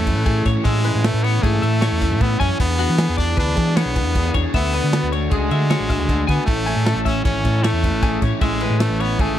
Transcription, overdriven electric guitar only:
Already playing: E3
0.06 A3 C#4 E4
0.25 A2 E3 A3 C#4 E4
0.45 A3 C#4 E4
0.64 A2 E3 A3 C#4 E4
0.85 A3 C#4 E4
1.04 E3 A3 C#4 E4
1.42 A2 E3 A3 C#4 E4
1.62 A3 C#4 E4
1.80 E3 A3 C#4 E4
2.00 A3 C#4 E4
2.20 A2 E3 A3 C#4 E4
2.39 A3 C#4 E4
2.59 E3 B3 D4 G#4
2.79 B3 D4 G#4
2.97 E3 B3 D4 G#4
3.37 E3 B3 D4 G#4
3.56 B3 D4 G#4
3.76 E3 B3 D4 G#4
3.95 B3 D4 G#4
4.15 E3 B3 D4 G#4
4.34 B3 D4 G#4
4.53 D3 A3 D4 F#4
4.72 A3 D4 F#4
4.92 D3 A3 D4 F#4
5.30 D3 A3 D4 F#4
5.50 A3 D4 F#4
5.69 D3 A3 D4 F#4
5.88 A3 D4 F#4
6.07 D3 A3 D4 F#4
6.27 A3 D4 F#4
6.46 A2 E3 A3 C#4 E4
6.66 A3 C#4 E4
6.85 E3 A3 C#4 E4
7.23 A2 E3 A3 C#4 E4
7.43 A3 C#4 E4
7.62 E3 A3 C#4 E4
7.82 A3 C#4 E4
8.01 A2 E3 A3 C#4 E4
8.21 A3 C#4 E4
8.40 A2 E3 A3 C#4 E4
8.60 A3 C#4 E4
8.79 E3 A3 C#4 E4
9.18 A2 E3 A3 C#4 E4

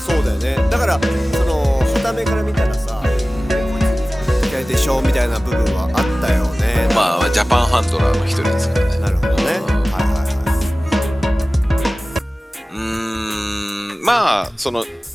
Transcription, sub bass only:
0.10 C#2
0.57 D#2
1.02 C#2
1.34 C#2
1.81 A1
2.26 C#2
2.57 F#1
3.05 G#1
3.50 F#1
3.81 F#1
4.28 E1
4.74 F#1
5.05 B1
5.52 C#2
5.97 B1
6.28 B1
6.76 G#1
7.21 B1
7.52 E2
8.00 F#2
8.45 E2
8.76 E2
9.23 C#2
9.68 G#1
9.99 C#2
10.47 D#2
10.92 C#2
11.23 C#2
11.70 A1

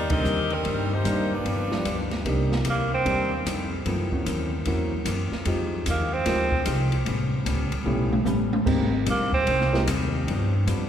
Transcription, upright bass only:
0.00 D#2
0.12 C2
0.25 D#2
0.66 G2
1.05 A#1
1.45 G1
1.86 D2
2.25 C2
2.66 D2
3.06 D#2
3.46 F2
3.86 F#2
4.26 D#2
4.66 E2
5.05 F#2
5.32 muted upright bass stroke
5.46 F2
5.87 D#2
6.26 D2
6.67 C2
7.07 A1
7.46 C#2
7.72 muted upright bass stroke
7.85 B1
8.25 A1
8.66 G#1
9.06 A#1
9.47 C2
9.87 D#2
10.27 G2
10.67 F2

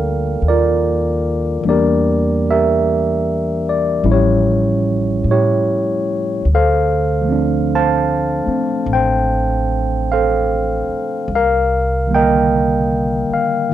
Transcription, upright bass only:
Already playing: D2
0.42 D#2
1.64 E2
4.04 A1
5.24 A2
6.45 D2
8.47 muted upright bass stroke
8.86 A1
10.88 muted upright bass stroke
11.28 C2
13.30 muted upright bass stroke

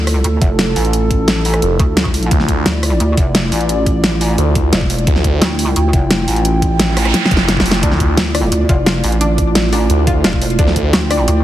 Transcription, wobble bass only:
Already playing: D2
0.24 D2
0.42 F1
0.76 A1
1.79 D2
2.66 D2
3.00 D2
3.17 F1
3.52 A1
4.73 E1
5.42 D2
5.76 D2
5.93 F1
6.28 A1
8.17 D2
8.52 D2
8.69 F1
9.04 A1
10.24 E1
10.93 D2
11.28 D2

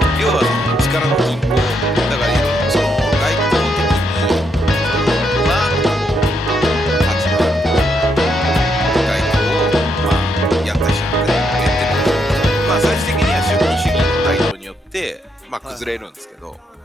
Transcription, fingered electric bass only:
0.02 D#2
0.41 A#2
0.65 A#2
0.79 C#3
1.04 C#3
1.18 B2
1.43 B2
1.57 G#1
1.81 G#1
1.96 B1
2.21 B1
2.35 F#1
2.60 F#1
2.74 G#1
2.98 G#1
3.13 G#1
3.52 D#2
3.77 D#2
3.90 F#2
4.16 F#2
4.30 E2
4.54 E2
4.68 G#1
4.93 G#1
5.07 B1
5.32 B1
5.46 F#1
5.71 F#1
5.85 G#1
6.09 G#1
6.23 G#1
6.62 D#2
6.86 D#2
7.00 F#2
7.25 F#2
7.39 E2
7.64 E2
7.78 C#2
8.03 C#2
8.18 E2
8.42 E2
8.56 B1
8.80 B1
8.95 C#2
9.20 G1
9.34 G#1
9.73 D#2
9.97 D#2
10.11 F#2
10.36 F#2
10.50 E2
10.75 E2
10.89 G#1
11.14 G#1
11.28 B1
11.52 B1
11.66 F#1
11.90 F#1
12.05 G#1
12.30 G#1
12.44 G#1
12.83 D#2
13.07 D#2
13.22 F#2
13.46 F#2
13.61 E2
13.85 E2
14.00 E1
14.24 E1
14.38 G#1

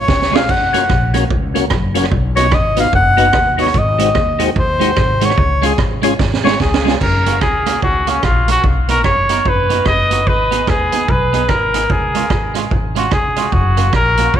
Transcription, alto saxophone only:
Already playing: C#5
0.36 F5
0.51 F#5
2.36 C#5
2.54 D#5
2.80 F5
2.95 F#5
3.61 C#5
3.78 D#5
4.59 C5
5.26 C#5
5.66 G#4
6.45 C#5
6.61 G#4

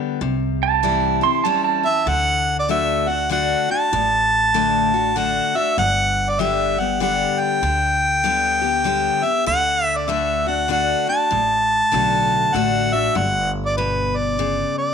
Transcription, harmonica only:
1.85 E5
2.09 F#5
2.59 D5
2.70 E5
3.08 F#5
3.32 F#5
3.71 A5
5.17 F#5
5.57 E5
5.78 F#5
6.29 D5
6.40 E5
6.79 F#5
7.02 F#5
7.40 G5
9.24 E5
9.47 F#5
9.85 E5
9.96 D5
10.10 E5
10.47 F#5
10.71 F#5
11.09 A5
12.54 F#5
12.93 E5
13.16 F#5
13.65 D5
13.77 B4
14.17 D5
14.78 D5

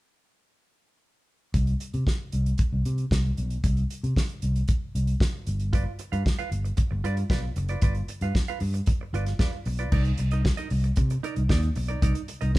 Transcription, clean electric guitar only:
5.73 F4 B4 D5
5.86 muted clean electric guitar stroke
6.00 muted clean electric guitar stroke
6.12 F4 B4 F5
6.25 muted clean electric guitar stroke
6.39 F4 B4 F5
6.51 muted clean electric guitar stroke
6.65 muted clean electric guitar stroke
6.77 muted clean electric guitar stroke
6.91 muted clean electric guitar stroke
7.04 F4 B4 D5
7.18 muted clean electric guitar stroke
7.30 F4 B4 D5
7.43 muted clean electric guitar stroke
7.57 muted clean electric guitar stroke
7.69 F4 B4 D5
7.82 F4 B4 D5
7.96 muted clean electric guitar stroke
8.09 muted clean electric guitar stroke
8.22 F4 B4 F5
8.36 muted clean electric guitar stroke
8.48 F4 B4 F5
8.61 muted clean electric guitar stroke
8.74 muted clean electric guitar stroke
8.88 muted clean electric guitar stroke
9.01 muted clean electric guitar stroke
9.14 F4 B4 D5
9.27 muted clean electric guitar stroke
9.39 F4 B4 D5
9.53 muted clean electric guitar stroke
9.66 muted clean electric guitar stroke
9.79 F4 B4 D5
9.92 D#4 A#4 D5
10.05 muted clean electric guitar stroke
10.19 muted clean electric guitar stroke
10.32 D#4 A#4 D#5
10.44 muted clean electric guitar stroke
10.57 D#4 A#4 D#5
10.71 muted clean electric guitar stroke
10.84 muted clean electric guitar stroke
10.97 muted clean electric guitar stroke
11.11 muted clean electric guitar stroke
11.23 D#4 A#4 D5
11.37 muted clean electric guitar stroke
11.49 D#4 A#4 D5
11.63 muted clean electric guitar stroke
11.76 muted clean electric guitar stroke
11.88 D#4 A#4 D5
12.02 D#4 A#4 D5
12.15 muted clean electric guitar stroke
12.28 muted clean electric guitar stroke
12.41 D#4 A#4 D#5
12.54 muted clean electric guitar stroke

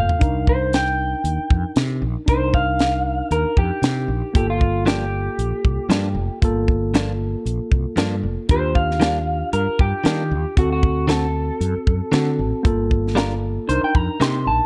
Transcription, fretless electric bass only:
0.21 C2
1.24 D#2
1.39 muted fretless electric bass stroke
1.51 F2
1.76 C3
2.02 A#1
2.28 C2
3.31 D#2
3.45 muted fretless electric bass stroke
3.57 F2
3.82 C3
4.08 A#1
4.35 G1
5.39 A#1
5.52 muted fretless electric bass stroke
5.65 C2
5.89 G2
6.14 F1
6.42 G1
7.46 A#1
7.72 C2
7.97 G2
8.23 F1
8.49 D#2
9.53 G2
9.68 muted fretless electric bass stroke
9.79 G2
10.06 D#3
10.31 D#2
10.57 D2
11.60 F#2
11.76 muted fretless electric bass stroke
11.87 F#2
12.13 D3
12.39 A1
12.65 G1
13.69 C2
13.95 F2
14.20 C3
14.46 A#1

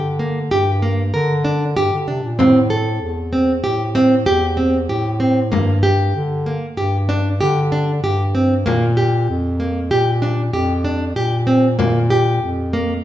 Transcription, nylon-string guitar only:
0.19 A#3
0.51 G4
0.82 A#3
1.14 A#4
1.45 D4
1.77 G4
2.08 D4
2.39 C4
2.70 A4
3.33 C4
3.64 G4
3.95 C4
4.26 G4
4.57 C4
4.89 G4
5.20 C4
5.52 A#3
5.83 G4
6.46 A#3
6.77 G4
7.09 D4
7.41 G4
7.72 D4
8.04 G4
8.35 C4
8.66 A#3
8.97 G4
9.60 A#3
9.91 G4
10.22 D4
10.53 G4
10.85 D4
11.16 G4
11.47 C4
11.79 A#3
12.10 G4
12.73 A#3

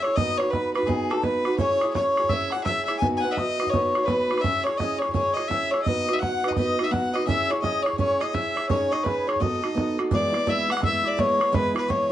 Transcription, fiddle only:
0.03 C#5
0.16 D#5
0.37 C#5
0.50 B4
0.73 B4
0.87 G#4
1.10 A4
1.23 B4
1.59 C#5
1.94 C#5
2.29 E5
2.52 F#5
2.64 E5
2.85 E5
2.98 G#5
3.17 F#5 G#5
3.31 D#5 E5
3.67 C#5 D#5
4.03 B4 C#5
4.41 E5
4.64 C#5
4.78 D#5
4.99 C#5
5.12 C#5
5.34 D#5
5.48 E5
5.71 C#5
5.82 D#5
6.13 E5
6.19 F#5
6.48 D#5
6.55 D#5
6.84 E5
6.92 F#5
7.13 D#5
7.27 E5
7.50 C#5
7.62 D#5
7.83 C#5
7.97 C#5
8.21 D#5
8.34 E5
8.69 C#5
8.92 D#5
9.04 B4
9.27 C#5
9.40 D#5
10.14 D5
10.50 E5
10.72 F#5
10.85 E5
11.07 D5
11.20 C#5
11.55 B4
11.77 B4
11.90 C#5

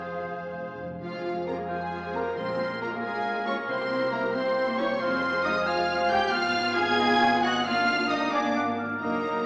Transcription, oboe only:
Already playing: C5
1.68 C5
2.37 A#4
4.35 G5
5.01 F5
5.67 G#5
6.31 F5
6.99 D#5
7.22 C#5
7.45 D#5
7.66 F5
8.34 G#5
8.57 F#5
8.78 F5
9.01 D#5

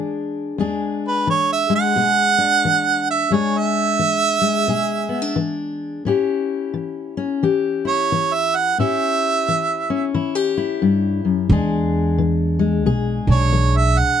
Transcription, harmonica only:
1.08 B4
1.30 C#5
1.53 E5
1.76 F#5
3.10 E5
3.33 C#5
3.58 E5
7.88 C#5
8.34 E5
8.56 F#5
8.79 E5
13.31 C#5
13.77 E5
13.98 F#5

